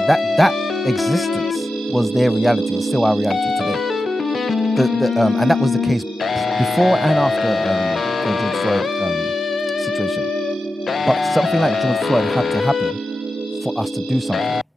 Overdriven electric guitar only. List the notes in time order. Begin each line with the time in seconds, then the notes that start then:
Already playing: E5
0.41 D5
0.70 F#4
0.98 E4
3.31 F#5
3.61 D5
3.74 B4
3.90 A4
4.06 F#4
4.19 D4
4.34 B3
4.49 A3
4.78 A#3
6.21 D#5 F#5
6.51 D#5 F#5
6.80 D#5 F#5
7.09 C#5 E5
7.37 C#5 E5
7.65 C#5 E5
7.95 A#4 D5
8.25 A#4 D5
8.53 B4 D5
8.82 D5
10.88 D5 F#5
11.17 D5 F#5
11.44 C#5 E5
11.73 C#5 E5
12.02 G#4 B4
12.31 G#4 B4
12.60 B4
14.34 D#5 F#5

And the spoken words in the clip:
That that existence was their reality and still our reality today. The, the um, and that was the case p- before and after um, the George Floyd um, situation. But something like George Floyd had to happen for us to do something.